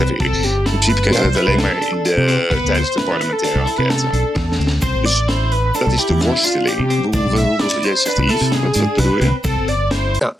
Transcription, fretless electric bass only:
0, 0, Header, 1, 2, 480
1, 0, Start_track
1, 0, Key_signature, 0, "major"
1, 0, Tempo, 462250
1, 208, Time_signature, 5, 2, 24, 8
1, 10586, End_track
2, 0, Start_track
2, 0, Title_t, "Fretless electric bass"
2, 0, Program_c, 0, 35
2, 208, Note_on_c, 0, 36, 95
2, 307, Note_off_c, 0, 36, 0
2, 334, Note_on_c, 0, 31, 77
2, 1121, Note_off_c, 0, 31, 0
2, 1288, Note_on_c, 0, 36, 84
2, 1387, Note_off_c, 0, 36, 0
2, 1528, Note_on_c, 0, 36, 79
2, 1725, Note_off_c, 0, 36, 0
2, 2251, Note_on_c, 0, 48, 77
2, 2447, Note_off_c, 0, 48, 0
2, 2610, Note_on_c, 0, 36, 93
2, 2707, Note_off_c, 0, 36, 0
2, 2727, Note_on_c, 0, 38, 68
2, 2925, Note_off_c, 0, 38, 0
2, 3686, Note_on_c, 0, 36, 83
2, 3785, Note_off_c, 0, 36, 0
2, 3926, Note_on_c, 0, 48, 75
2, 4222, Note_off_c, 0, 48, 0
2, 4284, Note_on_c, 0, 35, 70
2, 4383, Note_off_c, 0, 35, 0
2, 4529, Note_on_c, 0, 40, 69
2, 4744, Note_off_c, 0, 40, 0
2, 4766, Note_on_c, 0, 38, 77
2, 4982, Note_off_c, 0, 38, 0
2, 5008, Note_on_c, 0, 36, 96
2, 5105, Note_off_c, 0, 36, 0
2, 5129, Note_on_c, 0, 33, 77
2, 5917, Note_off_c, 0, 33, 0
2, 6088, Note_on_c, 0, 36, 75
2, 6186, Note_off_c, 0, 36, 0
2, 6328, Note_on_c, 0, 40, 81
2, 6525, Note_off_c, 0, 40, 0
2, 7051, Note_on_c, 0, 48, 75
2, 7246, Note_off_c, 0, 48, 0
2, 7408, Note_on_c, 0, 36, 89
2, 7506, Note_off_c, 0, 36, 0
2, 7526, Note_on_c, 0, 35, 80
2, 7724, Note_off_c, 0, 35, 0
2, 8487, Note_on_c, 0, 36, 85
2, 8586, Note_off_c, 0, 36, 0
2, 8730, Note_on_c, 0, 48, 73
2, 9025, Note_off_c, 0, 48, 0
2, 9088, Note_on_c, 0, 44, 77
2, 9187, Note_off_c, 0, 44, 0
2, 9325, Note_on_c, 0, 36, 89
2, 9425, Note_off_c, 0, 36, 0
2, 9560, Note_on_c, 0, 36, 98
2, 9663, Note_off_c, 0, 36, 0
2, 9809, Note_on_c, 0, 36, 95
2, 9908, Note_off_c, 0, 36, 0
2, 9924, Note_on_c, 0, 31, 68
2, 10586, Note_off_c, 0, 31, 0
2, 10586, End_track
0, 0, End_of_file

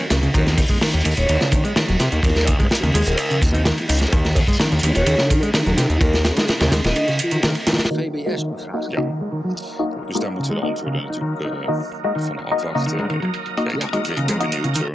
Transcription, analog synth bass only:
0, 0, Header, 1, 2, 480
1, 0, Start_track
1, 0, Key_signature, -6, "minor"
1, 0, Tempo, 472441
1, 351, Time_signature, 4, 2, 24, 8
1, 15116, End_track
2, 0, Start_track
2, 0, Title_t, "Analog synth bass"
2, 0, Program_c, 0, 38
2, 111, Note_on_c, 0, 37, 89
2, 283, Note_off_c, 0, 37, 0
2, 349, Note_on_c, 0, 39, 105
2, 655, Note_off_c, 0, 39, 0
2, 956, Note_on_c, 0, 39, 85
2, 1037, Note_off_c, 0, 39, 0
2, 1070, Note_on_c, 0, 39, 95
2, 1158, Note_off_c, 0, 39, 0
2, 1193, Note_on_c, 0, 27, 92
2, 1276, Note_off_c, 0, 27, 0
2, 1311, Note_on_c, 0, 39, 100
2, 1398, Note_off_c, 0, 39, 0
2, 1916, Note_on_c, 0, 27, 81
2, 1998, Note_off_c, 0, 27, 0
2, 2031, Note_on_c, 0, 48, 104
2, 2118, Note_off_c, 0, 48, 0
2, 2156, Note_on_c, 0, 39, 95
2, 2238, Note_off_c, 0, 39, 0
2, 2265, Note_on_c, 0, 39, 100
2, 2574, Note_off_c, 0, 39, 0
2, 2875, Note_on_c, 0, 39, 89
2, 2957, Note_off_c, 0, 39, 0
2, 2992, Note_on_c, 0, 39, 90
2, 3078, Note_off_c, 0, 39, 0
2, 3114, Note_on_c, 0, 27, 93
2, 3197, Note_off_c, 0, 27, 0
2, 3473, Note_on_c, 0, 39, 86
2, 3777, Note_off_c, 0, 39, 0
2, 3954, Note_on_c, 0, 37, 90
2, 4124, Note_off_c, 0, 37, 0
2, 4194, Note_on_c, 0, 39, 99
2, 4498, Note_off_c, 0, 39, 0
2, 4796, Note_on_c, 0, 39, 92
2, 4878, Note_off_c, 0, 39, 0
2, 4908, Note_on_c, 0, 39, 87
2, 4996, Note_off_c, 0, 39, 0
2, 5035, Note_on_c, 0, 27, 92
2, 5117, Note_off_c, 0, 27, 0
2, 5147, Note_on_c, 0, 39, 103
2, 5236, Note_off_c, 0, 39, 0
2, 5751, Note_on_c, 0, 27, 82
2, 5835, Note_off_c, 0, 27, 0
2, 5866, Note_on_c, 0, 48, 108
2, 5955, Note_off_c, 0, 48, 0
2, 5989, Note_on_c, 0, 39, 99
2, 6074, Note_off_c, 0, 39, 0
2, 6103, Note_on_c, 0, 39, 103
2, 6412, Note_off_c, 0, 39, 0
2, 6711, Note_on_c, 0, 39, 88
2, 6795, Note_off_c, 0, 39, 0
2, 6827, Note_on_c, 0, 39, 92
2, 6916, Note_off_c, 0, 39, 0
2, 6951, Note_on_c, 0, 27, 99
2, 7035, Note_off_c, 0, 27, 0
2, 15116, End_track
0, 0, End_of_file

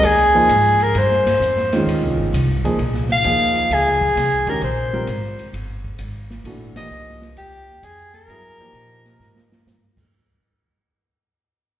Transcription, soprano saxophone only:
0, 0, Header, 1, 2, 480
1, 0, Start_track
1, 0, Tempo, 458716
1, 998, Time_signature, 4, 2, 24, 8
1, 12346, End_track
2, 0, Start_track
2, 0, Title_t, "Soprano saxophone"
2, 0, Program_c, 0, 64
2, 50, Note_on_c, 0, 68, 95
2, 862, Note_on_c, 0, 70, 80
2, 877, Note_off_c, 0, 68, 0
2, 1024, Note_on_c, 0, 72, 79
2, 1040, Note_off_c, 0, 70, 0
2, 1971, Note_off_c, 0, 72, 0
2, 3265, Note_on_c, 0, 77, 115
2, 3907, Note_on_c, 0, 68, 92
2, 3922, Note_off_c, 0, 77, 0
2, 4698, Note_on_c, 0, 70, 77
2, 4714, Note_off_c, 0, 68, 0
2, 4848, Note_off_c, 0, 70, 0
2, 4854, Note_on_c, 0, 72, 89
2, 5765, Note_off_c, 0, 72, 0
2, 7085, Note_on_c, 0, 75, 97
2, 7529, Note_off_c, 0, 75, 0
2, 7717, Note_on_c, 0, 67, 99
2, 8207, Note_on_c, 0, 68, 90
2, 8222, Note_off_c, 0, 67, 0
2, 8513, Note_off_c, 0, 68, 0
2, 8519, Note_on_c, 0, 70, 113
2, 10075, Note_off_c, 0, 70, 0
2, 12346, End_track
0, 0, End_of_file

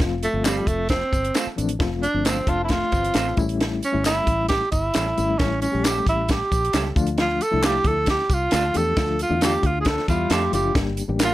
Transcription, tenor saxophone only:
0, 0, Header, 1, 2, 480
1, 0, Start_track
1, 0, Key_signature, -1, "major"
1, 0, Tempo, 448096
1, 2, Time_signature, 4, 2, 24, 8
1, 12141, End_track
2, 0, Start_track
2, 0, Title_t, "Tenor saxophone"
2, 0, Program_c, 0, 66
2, 253, Note_on_c, 0, 57, 81
2, 480, Note_on_c, 0, 55, 82
2, 496, Note_off_c, 0, 57, 0
2, 724, Note_on_c, 0, 57, 87
2, 740, Note_off_c, 0, 55, 0
2, 954, Note_off_c, 0, 57, 0
2, 961, Note_on_c, 0, 60, 94
2, 1644, Note_off_c, 0, 60, 0
2, 2172, Note_on_c, 0, 62, 90
2, 2416, Note_on_c, 0, 60, 85
2, 2432, Note_off_c, 0, 62, 0
2, 2666, Note_on_c, 0, 65, 95
2, 2682, Note_off_c, 0, 60, 0
2, 2823, Note_off_c, 0, 65, 0
2, 2830, Note_on_c, 0, 64, 65
2, 2909, Note_on_c, 0, 65, 98
2, 2925, Note_off_c, 0, 64, 0
2, 3624, Note_off_c, 0, 65, 0
2, 4115, Note_on_c, 0, 61, 84
2, 4330, Note_off_c, 0, 61, 0
2, 4348, Note_on_c, 0, 64, 100
2, 4790, Note_off_c, 0, 64, 0
2, 4804, Note_on_c, 0, 67, 102
2, 5034, Note_off_c, 0, 67, 0
2, 5051, Note_on_c, 0, 64, 94
2, 5767, Note_on_c, 0, 61, 88
2, 5783, Note_off_c, 0, 64, 0
2, 6008, Note_off_c, 0, 61, 0
2, 6015, Note_on_c, 0, 61, 87
2, 6265, Note_on_c, 0, 67, 100
2, 6281, Note_off_c, 0, 61, 0
2, 6502, Note_off_c, 0, 67, 0
2, 6519, Note_on_c, 0, 64, 87
2, 6759, Note_on_c, 0, 67, 83
2, 6775, Note_off_c, 0, 64, 0
2, 7468, Note_off_c, 0, 67, 0
2, 7715, Note_on_c, 0, 65, 91
2, 7950, Note_on_c, 0, 69, 96
2, 7967, Note_off_c, 0, 65, 0
2, 8196, Note_on_c, 0, 67, 99
2, 8212, Note_off_c, 0, 69, 0
2, 8434, Note_on_c, 0, 69, 97
2, 8450, Note_off_c, 0, 67, 0
2, 8664, Note_off_c, 0, 69, 0
2, 8677, Note_on_c, 0, 67, 89
2, 8927, Note_on_c, 0, 65, 91
2, 8943, Note_off_c, 0, 67, 0
2, 9396, Note_on_c, 0, 69, 103
2, 9412, Note_off_c, 0, 65, 0
2, 9863, Note_off_c, 0, 69, 0
2, 9880, Note_on_c, 0, 65, 81
2, 10089, Note_off_c, 0, 65, 0
2, 10115, Note_on_c, 0, 67, 88
2, 10347, Note_on_c, 0, 65, 80
2, 10364, Note_off_c, 0, 67, 0
2, 10499, Note_off_c, 0, 65, 0
2, 10505, Note_on_c, 0, 68, 74
2, 10581, Note_on_c, 0, 69, 92
2, 10597, Note_off_c, 0, 68, 0
2, 10801, Note_off_c, 0, 69, 0
2, 10807, Note_on_c, 0, 65, 81
2, 11061, Note_on_c, 0, 67, 94
2, 11077, Note_off_c, 0, 65, 0
2, 11283, Note_off_c, 0, 67, 0
2, 11289, Note_on_c, 0, 67, 79
2, 11510, Note_off_c, 0, 67, 0
2, 12043, Note_on_c, 0, 65, 85
2, 12141, Note_off_c, 0, 65, 0
2, 12141, End_track
0, 0, End_of_file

